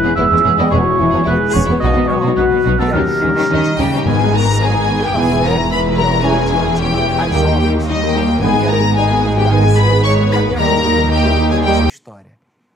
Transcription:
Already playing: E3 G#3 B3 E4 B4
0.03 E2 B3 C#4 G#4
0.15 E1 E2 B3 C#4 E4 G#4 E5
0.31 E2 G#3 B3 C#4
0.44 E1 E2 G#3 B3 C#4 G#4
0.58 E2 B3 E4 D#5
0.70 E1 E2 E3 B3 C#4 F#4 G#4 C#5
0.98 E1 E2 C#4 E4
1.02 G#3 B3
1.11 E2 B3 G#4
1.15 C#4
1.24 E1 E2 G#3 E4 G#4 B4
1.29 B3
1.51 E2 B3 G#4 C#5
1.56 E1 C#4
1.65 E2 B3 E4
1.70 B3
1.80 B1 B2 B3 F#4 D#5
1.84 D#4
1.93 B2 D#4
1.98 B3
2.08 B1 B2 F#3 B3 C#5
2.13 B3
2.21 B2 F#4
2.26 B3 D#4
2.36 B1 B2 B3 D#4 B4
2.51 B2 B3
2.55 B3
2.64 B1 B2 F#3 B3 D#4 F#4
2.79 B2 B3 D#4 A4
2.92 D#2 D#3 C#4 D#4 G4 A#4
3.22 D#2 D#3 G3 A#3 C#4
3.36 D#3 C#4 D#4 G4
3.49 D#2 D#3 C#4 D#4 D#5
3.54 C#4 D#4
3.78 D#2 C#3 G3 C#4 D#4 G4 G5
3.94 C#4 D#4
4.05 G#1 G#2 D#3 B3 G#4 G#5
4.21 G#3 D#4
4.33 D#3 B3 A#4 A#5
4.43 B4
4.49 G#3 D#4
4.61 D#3 B3 G#4 G#5
4.73 G#3 D#4
4.79 B4
4.88 D#3 B3
4.98 D#4
5.03 G#3 D#4 G4 G5
5.15 E1 E2 E3 B3 G#4 G#5
5.30 G#3 E4
5.34 E4
5.44 E3 B3 A#4 A#5
5.57 G#3 E4
5.71 E3 B3 B4 E5 B5
5.86 G#3 E4
5.98 E3 B3 A#4 A#5
6.06 B4
6.11 G#3 E4
6.23 E3 C#4 G#4 G#5
6.39 G#3 C#4 E4
6.54 E3 C#4
6.67 G#3 E4
6.78 E3 C#4 G4 C#5 G5
6.94 G#3 E4 G#4
7.07 E3 C#4
7.16 G#4 C#5
7.20 G#3 E4 G#5
7.33 D#2 D#3 G3 A#3 D#4 G4 G5
7.48 A#3 G4
7.53 D#4
7.61 G3 D#4 G4 G5
7.70 A#4
7.76 A#3 G4
7.88 G3 D#4 D#5
8.02 A#3 G4 A#4
8.14 G3 D#4 G4 G5
8.23 D#4
8.28 A#3 G4
8.41 G#1 G#2 D#3 G#3 B3 D#4 G#4 G#5
8.57 B3 G#4
8.69 G#3 D#4 A#4 A#5
8.78 B3 G#4
8.96 G#3 D#4 G#4 B4 G#5
9.11 B3 G#4
9.24 G#3 D#4
9.33 D#4
9.38 B3 G4 G#4 G5
9.49 D#3 G#3 B3 D#4 G#4 G#5
9.63 B3 G#4
9.68 B3
9.77 G#3 D#4 B4 B5
9.87 B3 G#4
9.92 G#4
10.04 G#3 D#4 B4 C#5 C#6
10.17 B3 G#4
10.22 G#4
10.31 G#3 D#4 B4 B5
10.40 D#4
10.45 B3 G#4
10.57 D#2 D#3 G3 A#3 D#4 A#4 A#5
10.72 G3 G4
10.76 D#4
10.85 A#3 D#4
10.94 A#4
10.98 G3 G4
11.11 A#3 D#4 G4 D#5 G5
11.25 G3 G4
11.30 A#4
11.39 A#3 D#4
11.49 G3 G4 G#4 G#5
11.63 D#3 G3 A#3 D#4 G4 G5
11.81 G3 D#4 G4

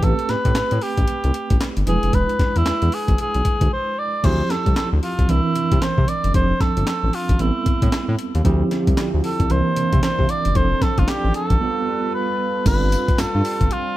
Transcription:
0.02 A1 A3 C4 G4 A4 B4, kick, closed hi-hat
0.19 closed hi-hat
0.29 A2 B4, snare, closed hi-hat
0.45 A2, kick, closed hi-hat
0.55 A2, snare, clap, closed hi-hat
0.71 A2, closed hi-hat
0.82 G4, open hi-hat
0.97 A1, kick, closed hi-hat
1.08 closed hi-hat
1.24 C2, closed hi-hat
1.34 closed hi-hat
1.50 A1, kick, closed hi-hat
1.60 snare, clap, closed hi-hat
1.77 G1, closed hi-hat
1.86 E1 F3 D4 E4 G#4 B4, closed hi-hat
1.92 G#3
2.03 F1, closed hi-hat
2.13 E1 B4, kick, closed hi-hat
2.29 closed hi-hat
2.39 E2, kick, snare, closed hi-hat
2.56 E2 E4, closed hi-hat
2.66 E2, snare, clap, closed hi-hat
2.82 E2, closed hi-hat
2.92 G#4, open hi-hat
3.08 G#1, kick, closed hi-hat
3.18 G#4, closed hi-hat
3.34 B1, closed hi-hat
3.45 kick, closed hi-hat
3.61 D2, kick, closed hi-hat
3.73 C5
3.99 D5
4.23 D2 E3 C4 E4 G4 C5, kick, closed hi-hat, crash
4.29 F3
4.50 A4, snare, closed hi-hat
4.66 C2, kick, closed hi-hat
4.76 A4, snare, clap, closed hi-hat
4.93 D2
5.03 F4, open hi-hat
5.19 C2, kick, closed hi-hat
5.28 C2 E3 C4 D4 E4 A#4, closed hi-hat
5.56 C3, closed hi-hat
5.72 C3, kick, closed hi-hat
5.82 C5, snare, clap, closed hi-hat
5.98 C3, kick
6.08 D5, closed hi-hat
6.24 F#1, closed hi-hat
6.33 F1 F3 C4 D4 A4 C5, kick, closed hi-hat
6.60 A4, kick, snare, closed hi-hat
6.77 G1, closed hi-hat
6.87 A4, snare, clap, closed hi-hat
7.03 A1
7.13 F4, open hi-hat
7.29 A1, kick, closed hi-hat
7.39 A1 G3 B3 C4 E4 A4, closed hi-hat
7.66 A2, kick, closed hi-hat
7.82 A2, kick, closed hi-hat
7.92 snare, clap, closed hi-hat
8.08 A2
8.19 closed hi-hat
8.35 D#2, closed hi-hat
8.44 D2 D3 F3 C4 E4 G4, kick, closed hi-hat
8.71 snare, closed hi-hat
8.87 C2, kick, closed hi-hat
8.97 snare, clap, closed hi-hat
9.14 D2
9.24 A4, open hi-hat
9.40 C2, kick, closed hi-hat
9.49 C2 C3 E3 A#3 C4 D4 E4 A#4 C5, closed hi-hat
9.76 C3, closed hi-hat
9.93 C3, kick, closed hi-hat
10.03 C5, snare, clap, closed hi-hat
10.19 C3, kick
10.29 D5, closed hi-hat
10.45 F#1, closed hi-hat
10.54 F1 F3 C4 D4 A4 C5, kick, closed hi-hat
10.81 A4, kick, snare, closed hi-hat
10.98 G1 F4, kick, closed hi-hat
11.08 G4, snare, clap, closed hi-hat
11.24 A1
11.34 A4, closed hi-hat
11.50 A1, kick, closed hi-hat
11.60 G3 B3 F4 A4 B4
12.14 B4
12.65 G1 G3 C4 D4 F4 A4 B4, kick, closed hi-hat, crash, tambourine
12.92 closed hi-hat, tambourine
13.08 kick, closed hi-hat
13.18 G2 A4, snare, clap, closed hi-hat, tambourine
13.35 G2
13.45 open hi-hat, tambourine
13.61 G1, kick, closed hi-hat
13.71 F4, closed hi-hat

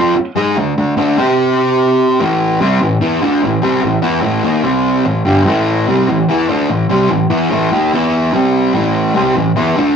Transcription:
Already playing: F3 C4 F4
0.16 muted distorted electric guitar stroke
0.36 G#3 D#4 G#4
0.57 D3 A3
0.78 D3 A3
0.97 D3 A3 D4
1.18 C4 G4 C5
2.20 A2 E3 A3
2.61 C3 G3 C4
2.81 A2 E3
3.01 E3 B3 E4
3.22 D3 A3 D4
3.43 A2 E3
3.62 C3 G3 C4
3.82 A2 E3
4.02 E3 B3 E4
4.21 A2 E3 A3
4.44 D#3 A#3 D#4
4.63 C3 G3 C4
5.05 A2 E3
5.25 G2 D3 G3
5.45 A2 E3 A3
5.87 C3 G3 C4
6.08 A2 E3
6.29 E3 B3 E4
6.49 D3 A3 D4
6.70 A2 E3
6.90 C3 G3 C4
7.10 A2 E3
7.30 E3 B3 E4
7.51 A2 E3 A3
7.72 D#3 A#3 D#4
7.93 E3 B3 E4
8.33 C3 G3 C4
8.73 A2 E3 A3
9.15 C3 G3 C4
9.36 A2 E3
9.56 E3 B3 E4
9.76 D3 A3 D4

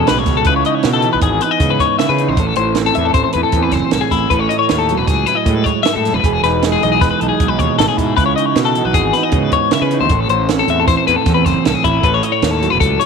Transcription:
Already playing: B2 E3 G#3 C#4 G#4
0.07 B1 A2 B4, snare, closed hi-hat
0.18 C#5
0.26 C#2 B2, kick, snare, closed hi-hat
0.37 A4
0.44 C#2 C#3 B4, kick, closed hi-hat
0.49 E4
0.56 C#5
0.65 D#4 D#5, closed hi-hat
0.75 C#5
0.83 B2 B3, snare, closed hi-hat
0.93 A4
1.02 E3 E4, closed hi-hat
1.13 B1 F#4 B4
1.21 G#1 G#4, kick, closed hi-hat
1.41 D#4 B4, closed hi-hat
1.51 D#5
1.60 G#2 C#3 B3, kick, closed hi-hat
1.70 B4
1.80 C#5, kick, closed hi-hat
1.99 C#3 E4 E5, snare, closed hi-hat
2.09 C#3 B4
2.18 D#4, closed hi-hat
2.28 B1 C5
2.37 A1 A2 A4, kick, closed hi-hat
2.47 A4
2.55 A1 C5, closed hi-hat
2.60 E4
2.75 snare, closed hi-hat
2.79 C4
2.86 A4
2.95 E2 E3 E5, closed hi-hat
2.99 A4
3.05 A4
3.14 A1 C5, kick, closed hi-hat
3.24 C5
3.33 E2 B4, closed hi-hat
3.38 E4
3.43 A4
3.52 E2, kick, closed hi-hat
3.57 E3 C4
3.63 B4
3.71 F#1 C5, kick, snare, closed hi-hat
3.91 C2 A2 A4, snare, closed hi-hat
4.01 G#4
4.11 A1 E4, kick, snare, closed hi-hat
4.30 A1 A2 A4 B4, kick, closed hi-hat
4.39 C#5
4.49 E4 D#5, closed hi-hat
4.59 C#5
4.69 D#2, snare, closed hi-hat
4.78 A4
4.89 F#3, closed hi-hat
4.97 E1 B4
5.07 C#2 G#4, kick, snare, closed hi-hat
5.26 E4 B4, closed hi-hat
5.35 D#5
5.46 A2 G#3, kick, closed hi-hat
5.55 B4
5.64 C#5, kick, closed hi-hat
5.83 E5, snare, closed hi-hat
5.87 G#2
5.93 A2 A4
6.05 F#2, snare, closed hi-hat
6.14 F#1 B4
6.23 E1 E2 G#4, kick, closed hi-hat
6.33 G#4
6.43 E1 D#4 B4, snare, closed hi-hat
6.62 G#3, snare, closed hi-hat
6.72 G#4
6.83 B1 E3 G#4 D#5, closed hi-hat
6.92 G#4
7.01 E1 B4, kick, snare, closed hi-hat
7.11 B4
7.20 B1 D#4 A4, closed hi-hat
7.29 G#4
7.40 B1 B2 G#3, kick, closed hi-hat
7.48 B4
7.59 D#2 C#5, kick, closed hi-hat
7.79 G#1 A2 A4, snare, closed hi-hat
7.88 G#4
7.97 G#2 B2 E4, kick, closed hi-hat
8.17 C#2 C#3 E4 B4, kick, closed hi-hat
8.26 C#5
8.36 D#4 D#5, closed hi-hat
8.46 C#5
8.55 B2 B3, snare, closed hi-hat
8.65 A4
8.75 E3 F#4, closed hi-hat
8.85 B1 B4
8.94 G#1 G#4, kick, closed hi-hat
9.13 B4, snare, closed hi-hat
9.17 D#4
9.23 D#5
9.32 G#2 C#3 B3, kick, closed hi-hat
9.44 B4
9.52 C#5, kick, closed hi-hat
9.71 C#3 E4 E5, snare, closed hi-hat
9.81 C#3 B4
9.91 D#4, closed hi-hat
10.00 E2 C5
10.09 A1 A2 A4, kick, closed hi-hat
10.20 A4
10.29 A1 E4 C5, closed hi-hat
10.49 C4, snare, closed hi-hat
10.59 A4
10.68 E2 E3 A4 E5, closed hi-hat
10.80 A4
10.88 A1 C5, kick, snare, closed hi-hat
10.97 C5
11.07 E2 E4 B4, closed hi-hat
11.16 A4
11.26 E2 E3 C4, kick, snare, closed hi-hat
11.34 B4
11.45 F#1 C5, kick, snare, closed hi-hat
11.65 C2 A2 A4, snare, closed hi-hat
11.74 G#4
11.84 A1 E4, kick, closed hi-hat
12.03 A1 A2 A4 B4, kick, closed hi-hat
12.14 C#5
12.23 E4 D#5, closed hi-hat
12.32 C#5
12.42 D#2, snare, closed hi-hat
12.51 A4
12.62 F#3, closed hi-hat
12.70 E1 B4
12.80 C#2 A4, kick, closed hi-hat
13.00 E4 C#5, closed hi-hat

